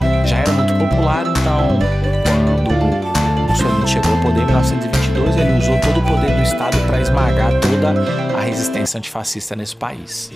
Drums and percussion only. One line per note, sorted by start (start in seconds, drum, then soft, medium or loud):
0.46 clap medium
0.46 tambourine medium
1.36 clap medium
1.36 tambourine medium
2.26 clap medium
2.26 tambourine medium
3.15 clap medium
3.15 tambourine medium
4.04 clap medium
4.04 tambourine medium
4.94 clap medium
4.94 tambourine loud
5.83 clap medium
5.83 tambourine medium
6.72 clap medium
6.72 tambourine loud
7.62 clap medium
7.62 tambourine medium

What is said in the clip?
já era muito popular, então quando Mussolini chegou ao poder em 1922, ele usou todo o poder do Estado para esmagar toda a resistência antifascista nesse país.